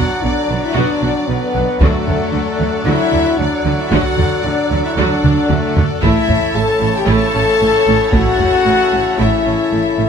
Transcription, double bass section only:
0.24 B1
0.50 B1
0.76 B1
1.02 B1
1.29 B1
1.55 B1
1.80 D2
2.07 D2
2.33 D2
2.60 D2
2.86 D2
3.12 D2
3.39 D2
3.64 D2
3.91 D2
4.18 D2
4.44 D2
4.71 D2
4.97 D2
5.24 D2
5.49 D2
5.76 D2
6.02 A1
6.28 A1
6.55 A1
6.81 A1
7.07 A1
7.35 A1
7.61 A1
7.88 A1
8.13 A1
8.40 A1
8.66 A1
8.93 A1
9.20 A1
9.46 A1
9.73 A1
9.99 A1

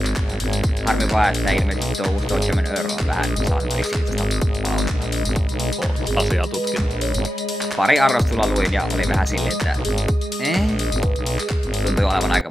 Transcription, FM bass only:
Already playing: G#1
0.16 G#1
0.40 G#1
0.64 G#1
1.11 A#1
1.48 G#1
1.71 B1
2.18 B1
2.29 G#1
3.00 A#1
3.36 G#1
3.60 B1
4.07 G#1
4.42 G#1
4.89 A#1
5.25 G#1
5.49 B1
5.96 B1
6.07 G#1
6.78 A#1
7.14 G#1
8.19 G#1
8.67 A#1
9.03 G#1
9.27 B1
9.74 B1
9.85 G#1
10.56 A#1
10.92 G#1
11.16 B1
11.63 G#1
11.97 G#1

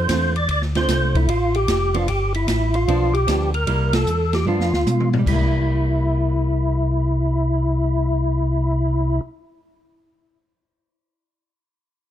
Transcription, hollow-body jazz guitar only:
0.10 D3 A3 C4 F4
0.76 D3 A3 C4 F4
1.94 F3 B3 D4
2.88 F3 B3 D4
3.27 F3 B3 D4
3.67 G3 A#3 E4
4.47 F3 B3 D4
5.19 G3
5.33 A#3
5.44 E4

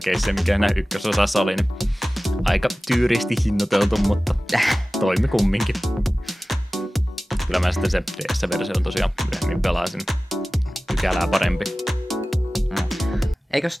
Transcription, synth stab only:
0.60 G3 D4 E4 F#4
1.36 G3 D4 E4 F#4
2.25 G3 D4 E4 F#4
3.15 G3 D4 E4 F#4
3.96 G3 D4 E4 F#4
4.04 G3 D4 E4 A4
4.94 A3 C#4 E4 F#4
5.84 A3 C#4 E4 F#4
6.73 G3 B3 D4 F#4
7.76 G3 D4 E4 F#4
8.52 G3 D4 E4 F#4
9.42 G3 D4 E4 F#4
10.31 G3 D4 E4 F#4
11.12 G3 D4 E4 F#4
11.21 G3 D4 E4 A4
12.10 A3 C#4 E4 F#4
13.00 A3 C#4 E4 F#4

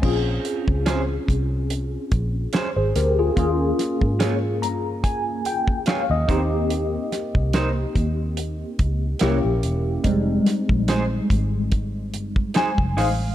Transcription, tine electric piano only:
0.02 C4 C#4 F4 G#4
2.76 G#4 C5
2.96 G4 A#4
3.19 F4 G#4
3.36 A#3 C#4 F4 G#4
4.62 A#5
5.04 G#5
5.46 G5
5.88 F5
6.11 D#5
6.28 A#3 C4 D#4 G4
9.21 A#3 C#4 E4 G4
10.04 G3 G#3 C4 D#4
12.57 G#5
12.98 F5

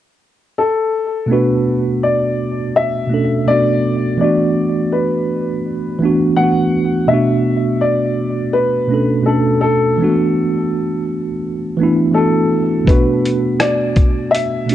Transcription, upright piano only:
0.58 A4
1.32 B4
2.03 D5
2.76 E5
3.48 D5
4.21 D5
4.92 B4
6.36 F#5
7.08 E5
7.81 D5
8.53 B4
9.26 A4
9.61 A4
12.14 A4
12.87 B4
13.60 D5
14.31 E5

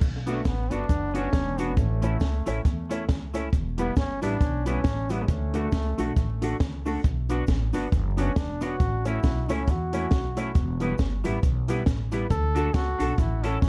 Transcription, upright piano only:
0.26 D4 F#4 B4
0.70 D4 F#4 B4
1.14 D4 F#4 B4
1.58 D4 F#4 B4
2.02 E4 A4 C#5
2.46 E4 A4 C#5
2.90 E4 A4 C#5
3.34 E4 A4 C#5
3.77 E4 G4 B4
4.21 E4 G4 B4
4.65 E4 G4 B4
5.09 E4 G4 B4
5.53 D4 F#4 A4
5.97 D4 F#4 A4
6.41 D4 F#4 A4
6.85 D4 F#4 A4
7.29 D4 F#4 B4
7.73 D4 F#4 B4
8.17 D4 F#4 B4
8.61 D4 F#4 B4
9.04 E4 A4 C#5
9.48 E4 A4 C#5
9.92 E4 A4 C#5
10.36 E4 A4 C#5
10.80 E4 G4 B4
11.24 E4 G4 B4
11.67 E4 G4 B4
12.11 E4 G4 B4
12.55 D4 F#4 A4
12.99 D4 F#4 A4
13.43 C#4 E4 A4

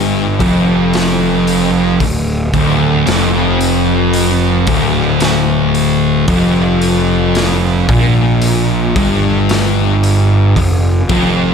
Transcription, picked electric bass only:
Already playing: G1
0.40 F1
2.01 D1
2.54 D1
3.07 F1
4.67 D1
6.29 F1
7.89 A#1
8.96 G1
10.56 F1
11.10 F1

